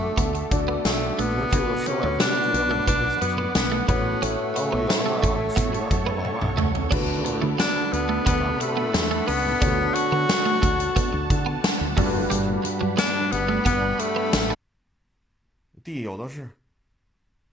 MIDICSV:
0, 0, Header, 1, 8, 480
1, 0, Start_track
1, 0, Tempo, 674157
1, 1087, Time_signature, 4, 2, 24, 8
1, 10362, End_track
2, 0, Start_track
2, 0, Title_t, "Analog synth pad"
2, 0, Program_c, 0, 89
2, 0, Note_on_c, 0, 69, 72
2, 0, Note_on_c, 0, 78, 64
2, 0, Note_on_c, 0, 86, 76
2, 1060, Note_off_c, 0, 78, 0
2, 1060, Note_off_c, 0, 86, 0
2, 1069, Note_off_c, 0, 69, 0
2, 1086, Note_on_c, 0, 86, 79
2, 1087, Note_on_c, 0, 71, 74
2, 1087, Note_on_c, 0, 78, 65
2, 2750, Note_off_c, 0, 71, 0
2, 2750, Note_off_c, 0, 86, 0
2, 2771, Note_on_c, 0, 73, 68
2, 2773, Note_on_c, 0, 69, 72
2, 2773, Note_on_c, 0, 85, 80
2, 4898, Note_off_c, 0, 78, 0
2, 4907, Note_off_c, 0, 73, 0
2, 4908, Note_off_c, 0, 69, 0
2, 4908, Note_off_c, 0, 85, 0
2, 4930, Note_on_c, 0, 62, 70
2, 4931, Note_on_c, 0, 69, 75
2, 4931, Note_on_c, 0, 78, 67
2, 4931, Note_on_c, 0, 83, 81
2, 6830, Note_off_c, 0, 83, 0
2, 6852, Note_on_c, 0, 81, 83
2, 8501, Note_off_c, 0, 69, 0
2, 8513, Note_off_c, 0, 81, 0
2, 8528, Note_on_c, 0, 55, 75
2, 8529, Note_on_c, 0, 83, 87
2, 10362, Note_off_c, 0, 55, 0
2, 10362, Note_off_c, 0, 62, 0
2, 10362, Note_off_c, 0, 78, 0
2, 10362, Note_off_c, 0, 83, 0
2, 10362, End_track
3, 0, Start_track
3, 0, Title_t, "Grand piano"
3, 0, Program_c, 1, 0
3, 0, Control_c, 1, 64, 127
3, 0, Note_on_c, 1, 50, 56
3, 0, Note_on_c, 1, 57, 57
3, 0, Note_on_c, 1, 62, 54
3, 0, Note_on_c, 1, 66, 54
3, 0, Note_on_c, 1, 74, 62
3, 338, Note_off_c, 1, 57, 0
3, 340, Note_off_c, 1, 62, 0
3, 344, Note_off_c, 1, 66, 0
3, 346, Note_off_c, 1, 74, 0
3, 364, Note_on_c, 1, 57, 51
3, 367, Note_on_c, 1, 62, 48
3, 369, Note_on_c, 1, 66, 50
3, 371, Note_on_c, 1, 74, 59
3, 1079, Note_on_c, 1, 59, 60
3, 1080, Note_off_c, 1, 66, 0
3, 1086, Note_off_c, 1, 50, 0
3, 1086, Note_off_c, 1, 57, 0
3, 1086, Note_on_c, 1, 50, 55
3, 1087, Note_off_c, 1, 62, 0
3, 1089, Note_off_c, 1, 74, 0
3, 1089, Note_on_c, 1, 47, 61
3, 1091, Note_on_c, 1, 66, 55
3, 1096, Note_on_c, 1, 71, 64
3, 1097, Control_c, 1, 64, 0
3, 1218, Control_c, 1, 64, 127
3, 1780, Note_off_c, 1, 47, 0
3, 2734, Note_off_c, 1, 59, 0
3, 2738, Note_off_c, 1, 50, 0
3, 2740, Note_off_c, 1, 66, 0
3, 2743, Note_off_c, 1, 71, 0
3, 2760, Note_on_c, 1, 57, 57
3, 2764, Note_on_c, 1, 61, 56
3, 2769, Note_on_c, 1, 45, 57
3, 2770, Note_on_c, 1, 66, 52
3, 2775, Note_on_c, 1, 73, 66
3, 2777, Control_c, 1, 64, 0
3, 2911, Control_c, 1, 64, 127
3, 3459, Note_off_c, 1, 45, 0
3, 4655, Note_off_c, 1, 57, 0
3, 4657, Note_off_c, 1, 61, 0
3, 4660, Note_off_c, 1, 66, 0
3, 4662, Note_off_c, 1, 73, 0
3, 4916, Note_on_c, 1, 57, 78
3, 4923, Note_on_c, 1, 62, 68
3, 4924, Note_on_c, 1, 50, 73
3, 4927, Note_on_c, 1, 66, 67
3, 4933, Note_on_c, 1, 71, 82
3, 4935, Control_c, 1, 64, 0
3, 5049, Control_c, 1, 64, 127
3, 5617, Note_off_c, 1, 50, 0
3, 6813, Note_off_c, 1, 57, 0
3, 6816, Note_off_c, 1, 62, 0
3, 6818, Note_off_c, 1, 66, 0
3, 6821, Note_off_c, 1, 71, 0
3, 6840, Note_on_c, 1, 57, 64
3, 6844, Note_on_c, 1, 62, 58
3, 6849, Note_on_c, 1, 50, 63
3, 6851, Note_on_c, 1, 66, 55
3, 6857, Note_on_c, 1, 73, 70
3, 7539, Note_off_c, 1, 50, 0
3, 8495, Note_off_c, 1, 57, 0
3, 8497, Note_off_c, 1, 62, 0
3, 8501, Note_off_c, 1, 66, 0
3, 8504, Note_off_c, 1, 73, 0
3, 8520, Note_on_c, 1, 55, 77
3, 8526, Note_on_c, 1, 62, 69
3, 8529, Note_on_c, 1, 43, 78
3, 8531, Note_on_c, 1, 66, 68
3, 8535, Control_c, 1, 64, 0
3, 8537, Note_on_c, 1, 69, 70
3, 8578, Note_off_c, 1, 69, 0
3, 8583, Note_on_c, 1, 71, 85
3, 8664, Control_c, 1, 64, 127
3, 9220, Note_off_c, 1, 43, 0
3, 10362, Note_off_c, 1, 55, 0
3, 10362, Note_off_c, 1, 62, 0
3, 10362, Note_off_c, 1, 66, 0
3, 10362, Note_off_c, 1, 71, 0
3, 10362, End_track
4, 0, Start_track
4, 0, Title_t, "Clean electric guitar"
4, 0, Program_c, 2, 27
4, 124, Note_on_c, 2, 59, 80
4, 210, Note_off_c, 2, 59, 0
4, 486, Note_on_c, 2, 59, 74
4, 571, Note_off_c, 2, 59, 0
4, 845, Note_on_c, 2, 57, 65
4, 931, Note_off_c, 2, 57, 0
4, 1086, Note_on_c, 2, 59, 81
4, 1172, Note_off_c, 2, 59, 0
4, 1446, Note_on_c, 2, 57, 62
4, 1531, Note_off_c, 2, 57, 0
4, 1569, Note_on_c, 2, 59, 69
4, 1654, Note_off_c, 2, 59, 0
4, 1928, Note_on_c, 2, 57, 67
4, 2013, Note_off_c, 2, 57, 0
4, 2047, Note_on_c, 2, 59, 78
4, 2132, Note_off_c, 2, 59, 0
4, 2407, Note_on_c, 2, 59, 70
4, 2492, Note_off_c, 2, 59, 0
4, 2646, Note_on_c, 2, 57, 62
4, 2731, Note_off_c, 2, 57, 0
4, 2765, Note_on_c, 2, 59, 65
4, 2851, Note_off_c, 2, 59, 0
4, 3006, Note_on_c, 2, 61, 84
4, 3091, Note_off_c, 2, 61, 0
4, 3364, Note_on_c, 2, 59, 58
4, 3450, Note_off_c, 2, 59, 0
4, 3601, Note_on_c, 2, 57, 74
4, 3688, Note_off_c, 2, 57, 0
4, 3721, Note_on_c, 2, 57, 74
4, 3808, Note_off_c, 2, 57, 0
4, 3960, Note_on_c, 2, 59, 86
4, 4048, Note_off_c, 2, 59, 0
4, 4318, Note_on_c, 2, 59, 74
4, 4406, Note_off_c, 2, 59, 0
4, 4680, Note_on_c, 2, 57, 70
4, 4768, Note_off_c, 2, 57, 0
4, 4918, Note_on_c, 2, 62, 85
4, 5007, Note_off_c, 2, 62, 0
4, 5280, Note_on_c, 2, 57, 68
4, 5368, Note_off_c, 2, 57, 0
4, 5400, Note_on_c, 2, 59, 78
4, 5488, Note_off_c, 2, 59, 0
4, 5760, Note_on_c, 2, 57, 69
4, 5847, Note_off_c, 2, 57, 0
4, 5881, Note_on_c, 2, 59, 85
4, 5968, Note_off_c, 2, 59, 0
4, 6244, Note_on_c, 2, 59, 68
4, 6330, Note_off_c, 2, 59, 0
4, 6487, Note_on_c, 2, 57, 70
4, 6572, Note_off_c, 2, 57, 0
4, 6606, Note_on_c, 2, 59, 73
4, 6691, Note_off_c, 2, 59, 0
4, 6848, Note_on_c, 2, 62, 83
4, 6932, Note_off_c, 2, 62, 0
4, 7208, Note_on_c, 2, 59, 67
4, 7293, Note_off_c, 2, 59, 0
4, 7443, Note_on_c, 2, 57, 76
4, 7530, Note_off_c, 2, 57, 0
4, 7562, Note_on_c, 2, 57, 76
4, 7649, Note_off_c, 2, 57, 0
4, 7803, Note_on_c, 2, 59, 88
4, 7890, Note_off_c, 2, 59, 0
4, 8160, Note_on_c, 2, 59, 73
4, 8248, Note_off_c, 2, 59, 0
4, 8521, Note_on_c, 2, 57, 71
4, 8608, Note_off_c, 2, 57, 0
4, 8759, Note_on_c, 2, 55, 83
4, 8847, Note_off_c, 2, 55, 0
4, 9119, Note_on_c, 2, 54, 71
4, 9207, Note_off_c, 2, 54, 0
4, 9236, Note_on_c, 2, 59, 81
4, 9325, Note_off_c, 2, 59, 0
4, 9602, Note_on_c, 2, 57, 80
4, 9689, Note_off_c, 2, 57, 0
4, 9719, Note_on_c, 2, 59, 83
4, 9807, Note_off_c, 2, 59, 0
4, 10083, Note_on_c, 2, 59, 71
4, 10169, Note_off_c, 2, 59, 0
4, 10327, Note_on_c, 2, 57, 70
4, 10362, Note_off_c, 2, 57, 0
4, 10362, End_track
5, 0, Start_track
5, 0, Title_t, "Tenor saxophone"
5, 0, Program_c, 3, 66
5, 0, Note_on_c, 3, 57, 91
5, 388, Note_off_c, 3, 57, 0
5, 609, Note_on_c, 3, 57, 77
5, 850, Note_on_c, 3, 59, 84
5, 860, Note_off_c, 3, 57, 0
5, 1334, Note_on_c, 3, 61, 82
5, 1345, Note_off_c, 3, 59, 0
5, 1570, Note_off_c, 3, 61, 0
5, 1573, Note_on_c, 3, 62, 81
5, 2022, Note_off_c, 3, 62, 0
5, 2054, Note_on_c, 3, 62, 82
5, 2274, Note_off_c, 3, 62, 0
5, 2290, Note_on_c, 3, 59, 76
5, 2511, Note_off_c, 3, 59, 0
5, 2531, Note_on_c, 3, 59, 74
5, 2752, Note_off_c, 3, 59, 0
5, 2767, Note_on_c, 3, 59, 73
5, 3011, Note_on_c, 3, 57, 77
5, 3022, Note_off_c, 3, 59, 0
5, 4689, Note_off_c, 3, 57, 0
5, 5410, Note_on_c, 3, 62, 79
5, 5645, Note_on_c, 3, 59, 81
5, 5656, Note_off_c, 3, 62, 0
5, 5883, Note_off_c, 3, 59, 0
5, 5887, Note_on_c, 3, 59, 84
5, 6126, Note_on_c, 3, 57, 85
5, 6137, Note_off_c, 3, 59, 0
5, 6601, Note_on_c, 3, 59, 95
5, 6612, Note_off_c, 3, 57, 0
5, 7078, Note_on_c, 3, 66, 104
5, 7088, Note_off_c, 3, 59, 0
5, 8042, Note_off_c, 3, 66, 0
5, 9250, Note_on_c, 3, 62, 84
5, 9483, Note_on_c, 3, 59, 84
5, 9494, Note_off_c, 3, 62, 0
5, 9720, Note_off_c, 3, 59, 0
5, 9725, Note_on_c, 3, 59, 83
5, 9966, Note_on_c, 3, 57, 87
5, 9977, Note_off_c, 3, 59, 0
5, 10362, Note_off_c, 3, 57, 0
5, 10362, End_track
6, 0, Start_track
6, 0, Title_t, "Fretless electric bass"
6, 0, Program_c, 4, 35
6, 126, Note_on_c, 4, 38, 89
6, 306, Note_off_c, 4, 38, 0
6, 368, Note_on_c, 4, 38, 75
6, 547, Note_off_c, 4, 38, 0
6, 606, Note_on_c, 4, 35, 77
6, 786, Note_off_c, 4, 35, 0
6, 848, Note_on_c, 4, 34, 78
6, 1027, Note_off_c, 4, 34, 0
6, 1087, Note_on_c, 4, 35, 95
6, 1177, Note_off_c, 4, 35, 0
6, 1449, Note_on_c, 4, 38, 87
6, 1538, Note_off_c, 4, 38, 0
6, 1808, Note_on_c, 4, 35, 84
6, 1988, Note_off_c, 4, 35, 0
6, 2048, Note_on_c, 4, 35, 82
6, 2227, Note_off_c, 4, 35, 0
6, 2290, Note_on_c, 4, 42, 75
6, 2469, Note_off_c, 4, 42, 0
6, 2529, Note_on_c, 4, 35, 87
6, 2708, Note_off_c, 4, 35, 0
6, 2769, Note_on_c, 4, 33, 86
6, 2948, Note_off_c, 4, 33, 0
6, 3012, Note_on_c, 4, 33, 104
6, 3100, Note_off_c, 4, 33, 0
6, 3370, Note_on_c, 4, 35, 78
6, 3459, Note_off_c, 4, 35, 0
6, 3729, Note_on_c, 4, 33, 87
6, 3908, Note_off_c, 4, 33, 0
6, 3967, Note_on_c, 4, 45, 97
6, 4147, Note_off_c, 4, 45, 0
6, 4208, Note_on_c, 4, 42, 84
6, 4478, Note_off_c, 4, 42, 0
6, 4571, Note_on_c, 4, 35, 78
6, 4692, Note_off_c, 4, 35, 0
6, 4692, Note_on_c, 4, 37, 84
6, 4870, Note_off_c, 4, 37, 0
6, 4926, Note_on_c, 4, 38, 98
6, 5106, Note_off_c, 4, 38, 0
6, 5291, Note_on_c, 4, 50, 89
6, 5379, Note_off_c, 4, 50, 0
6, 5646, Note_on_c, 4, 38, 83
6, 5826, Note_off_c, 4, 38, 0
6, 5886, Note_on_c, 4, 38, 88
6, 6066, Note_off_c, 4, 38, 0
6, 6368, Note_on_c, 4, 40, 96
6, 6547, Note_off_c, 4, 40, 0
6, 6611, Note_on_c, 4, 37, 84
6, 6790, Note_off_c, 4, 37, 0
6, 6849, Note_on_c, 4, 38, 105
6, 7028, Note_off_c, 4, 38, 0
6, 7206, Note_on_c, 4, 50, 90
6, 7296, Note_off_c, 4, 50, 0
6, 7569, Note_on_c, 4, 38, 96
6, 7748, Note_off_c, 4, 38, 0
6, 7930, Note_on_c, 4, 38, 90
6, 8018, Note_off_c, 4, 38, 0
6, 8048, Note_on_c, 4, 50, 91
6, 8228, Note_off_c, 4, 50, 0
6, 8410, Note_on_c, 4, 38, 90
6, 8499, Note_off_c, 4, 38, 0
6, 8526, Note_on_c, 4, 31, 89
6, 8617, Note_off_c, 4, 31, 0
6, 8650, Note_on_c, 4, 30, 85
6, 8739, Note_off_c, 4, 30, 0
6, 8768, Note_on_c, 4, 31, 112
6, 8947, Note_off_c, 4, 31, 0
6, 9131, Note_on_c, 4, 43, 89
6, 9219, Note_off_c, 4, 43, 0
6, 9488, Note_on_c, 4, 31, 94
6, 9668, Note_off_c, 4, 31, 0
6, 9726, Note_on_c, 4, 31, 102
6, 9906, Note_off_c, 4, 31, 0
6, 10210, Note_on_c, 4, 33, 98
6, 10362, Note_off_c, 4, 33, 0
6, 10362, End_track
7, 0, Start_track
7, 0, Title_t, "Muted clean electric guitar strokes"
7, 248, Note_on_c, 9, 29, 40
7, 319, Note_off_c, 9, 29, 0
7, 1327, Note_on_c, 9, 29, 43
7, 1398, Note_off_c, 9, 29, 0
7, 1688, Note_on_c, 9, 29, 40
7, 1759, Note_off_c, 9, 29, 0
7, 2288, Note_on_c, 9, 29, 42
7, 2359, Note_off_c, 9, 29, 0
7, 2531, Note_on_c, 9, 29, 40
7, 2602, Note_off_c, 9, 29, 0
7, 3246, Note_on_c, 9, 29, 43
7, 3317, Note_off_c, 9, 29, 0
7, 3484, Note_on_c, 9, 29, 43
7, 3555, Note_off_c, 9, 29, 0
7, 4081, Note_on_c, 9, 29, 40
7, 4152, Note_off_c, 9, 29, 0
7, 5161, Note_on_c, 9, 29, 45
7, 5232, Note_off_c, 9, 29, 0
7, 5519, Note_on_c, 9, 29, 43
7, 5590, Note_off_c, 9, 29, 0
7, 6125, Note_on_c, 9, 29, 43
7, 6196, Note_off_c, 9, 29, 0
7, 6362, Note_on_c, 9, 29, 43
7, 6433, Note_off_c, 9, 29, 0
7, 7091, Note_on_c, 9, 29, 47
7, 7162, Note_off_c, 9, 29, 0
7, 7328, Note_on_c, 9, 29, 44
7, 7399, Note_off_c, 9, 29, 0
7, 7922, Note_on_c, 9, 29, 42
7, 7993, Note_off_c, 9, 29, 0
7, 8997, Note_on_c, 9, 29, 46
7, 9068, Note_off_c, 9, 29, 0
7, 9362, Note_on_c, 9, 29, 45
7, 9433, Note_off_c, 9, 29, 0
7, 9964, Note_on_c, 9, 29, 44
7, 10036, Note_off_c, 9, 29, 0
7, 10206, Note_on_c, 9, 29, 47
7, 10277, Note_off_c, 9, 29, 0
7, 10362, End_track
8, 0, Start_track
8, 0, Title_t, "Drums"
8, 125, Note_on_c, 9, 36, 81
8, 125, Note_on_c, 9, 42, 77
8, 196, Note_off_c, 9, 36, 0
8, 196, Note_off_c, 9, 42, 0
8, 248, Note_on_c, 9, 42, 49
8, 319, Note_off_c, 9, 42, 0
8, 366, Note_on_c, 9, 36, 82
8, 368, Note_on_c, 9, 42, 65
8, 437, Note_off_c, 9, 36, 0
8, 439, Note_off_c, 9, 42, 0
8, 605, Note_on_c, 9, 42, 81
8, 606, Note_on_c, 9, 38, 101
8, 677, Note_off_c, 9, 38, 0
8, 677, Note_off_c, 9, 42, 0
8, 845, Note_on_c, 9, 42, 61
8, 917, Note_off_c, 9, 42, 0
8, 1086, Note_on_c, 9, 42, 92
8, 1087, Note_on_c, 9, 36, 101
8, 1157, Note_off_c, 9, 42, 0
8, 1158, Note_off_c, 9, 36, 0
8, 1325, Note_on_c, 9, 42, 72
8, 1396, Note_off_c, 9, 42, 0
8, 1566, Note_on_c, 9, 38, 107
8, 1567, Note_on_c, 9, 42, 77
8, 1637, Note_off_c, 9, 38, 0
8, 1638, Note_off_c, 9, 42, 0
8, 1810, Note_on_c, 9, 42, 68
8, 1881, Note_off_c, 9, 42, 0
8, 2047, Note_on_c, 9, 36, 80
8, 2049, Note_on_c, 9, 42, 84
8, 2118, Note_off_c, 9, 36, 0
8, 2120, Note_off_c, 9, 42, 0
8, 2289, Note_on_c, 9, 42, 63
8, 2360, Note_off_c, 9, 42, 0
8, 2527, Note_on_c, 9, 42, 77
8, 2528, Note_on_c, 9, 38, 102
8, 2599, Note_off_c, 9, 38, 0
8, 2599, Note_off_c, 9, 42, 0
8, 2767, Note_on_c, 9, 36, 92
8, 2767, Note_on_c, 9, 42, 64
8, 2838, Note_off_c, 9, 42, 0
8, 2839, Note_off_c, 9, 36, 0
8, 3009, Note_on_c, 9, 42, 87
8, 3080, Note_off_c, 9, 42, 0
8, 3246, Note_on_c, 9, 42, 75
8, 3317, Note_off_c, 9, 42, 0
8, 3489, Note_on_c, 9, 38, 103
8, 3489, Note_on_c, 9, 42, 72
8, 3560, Note_off_c, 9, 38, 0
8, 3561, Note_off_c, 9, 42, 0
8, 3728, Note_on_c, 9, 36, 83
8, 3732, Note_on_c, 9, 42, 62
8, 3799, Note_off_c, 9, 36, 0
8, 3803, Note_off_c, 9, 42, 0
8, 3967, Note_on_c, 9, 36, 83
8, 3970, Note_on_c, 9, 42, 88
8, 4038, Note_off_c, 9, 36, 0
8, 4041, Note_off_c, 9, 42, 0
8, 4089, Note_on_c, 9, 42, 50
8, 4160, Note_off_c, 9, 42, 0
8, 4207, Note_on_c, 9, 36, 86
8, 4208, Note_on_c, 9, 42, 63
8, 4278, Note_off_c, 9, 36, 0
8, 4280, Note_off_c, 9, 42, 0
8, 4448, Note_on_c, 9, 48, 50
8, 4519, Note_off_c, 9, 48, 0
8, 4567, Note_on_c, 9, 47, 60
8, 4639, Note_off_c, 9, 47, 0
8, 4687, Note_on_c, 9, 45, 80
8, 4758, Note_off_c, 9, 45, 0
8, 4807, Note_on_c, 9, 43, 76
8, 4878, Note_off_c, 9, 43, 0
8, 4927, Note_on_c, 9, 36, 105
8, 4927, Note_on_c, 9, 49, 91
8, 4998, Note_off_c, 9, 36, 0
8, 4998, Note_off_c, 9, 49, 0
8, 5167, Note_on_c, 9, 42, 78
8, 5238, Note_off_c, 9, 42, 0
8, 5408, Note_on_c, 9, 38, 104
8, 5409, Note_on_c, 9, 42, 83
8, 5479, Note_off_c, 9, 38, 0
8, 5480, Note_off_c, 9, 42, 0
8, 5649, Note_on_c, 9, 42, 65
8, 5720, Note_off_c, 9, 42, 0
8, 5885, Note_on_c, 9, 36, 86
8, 5886, Note_on_c, 9, 42, 90
8, 5957, Note_off_c, 9, 36, 0
8, 5957, Note_off_c, 9, 42, 0
8, 6128, Note_on_c, 9, 42, 69
8, 6199, Note_off_c, 9, 42, 0
8, 6367, Note_on_c, 9, 38, 109
8, 6367, Note_on_c, 9, 42, 85
8, 6438, Note_off_c, 9, 38, 0
8, 6438, Note_off_c, 9, 42, 0
8, 6606, Note_on_c, 9, 46, 67
8, 6677, Note_off_c, 9, 46, 0
8, 6848, Note_on_c, 9, 36, 109
8, 6848, Note_on_c, 9, 42, 98
8, 6919, Note_off_c, 9, 36, 0
8, 6919, Note_off_c, 9, 42, 0
8, 7088, Note_on_c, 9, 42, 79
8, 7159, Note_off_c, 9, 42, 0
8, 7329, Note_on_c, 9, 38, 106
8, 7330, Note_on_c, 9, 42, 87
8, 7401, Note_off_c, 9, 38, 0
8, 7401, Note_off_c, 9, 42, 0
8, 7568, Note_on_c, 9, 36, 88
8, 7571, Note_on_c, 9, 42, 70
8, 7639, Note_off_c, 9, 36, 0
8, 7642, Note_off_c, 9, 42, 0
8, 7689, Note_on_c, 9, 42, 57
8, 7760, Note_off_c, 9, 42, 0
8, 7807, Note_on_c, 9, 36, 87
8, 7807, Note_on_c, 9, 42, 90
8, 7878, Note_off_c, 9, 36, 0
8, 7878, Note_off_c, 9, 42, 0
8, 8048, Note_on_c, 9, 36, 96
8, 8049, Note_on_c, 9, 42, 65
8, 8119, Note_off_c, 9, 36, 0
8, 8120, Note_off_c, 9, 42, 0
8, 8288, Note_on_c, 9, 42, 86
8, 8289, Note_on_c, 9, 38, 112
8, 8359, Note_off_c, 9, 42, 0
8, 8360, Note_off_c, 9, 38, 0
8, 8526, Note_on_c, 9, 46, 72
8, 8527, Note_on_c, 9, 36, 99
8, 8597, Note_off_c, 9, 46, 0
8, 8598, Note_off_c, 9, 36, 0
8, 8766, Note_on_c, 9, 42, 93
8, 8837, Note_off_c, 9, 42, 0
8, 9004, Note_on_c, 9, 42, 82
8, 9076, Note_off_c, 9, 42, 0
8, 9245, Note_on_c, 9, 38, 109
8, 9246, Note_on_c, 9, 42, 86
8, 9316, Note_off_c, 9, 38, 0
8, 9317, Note_off_c, 9, 42, 0
8, 9486, Note_on_c, 9, 42, 73
8, 9557, Note_off_c, 9, 42, 0
8, 9725, Note_on_c, 9, 36, 88
8, 9725, Note_on_c, 9, 42, 87
8, 9796, Note_off_c, 9, 36, 0
8, 9796, Note_off_c, 9, 42, 0
8, 9964, Note_on_c, 9, 42, 69
8, 10036, Note_off_c, 9, 42, 0
8, 10204, Note_on_c, 9, 38, 114
8, 10204, Note_on_c, 9, 42, 88
8, 10275, Note_off_c, 9, 38, 0
8, 10275, Note_off_c, 9, 42, 0
8, 10362, End_track
0, 0, End_of_file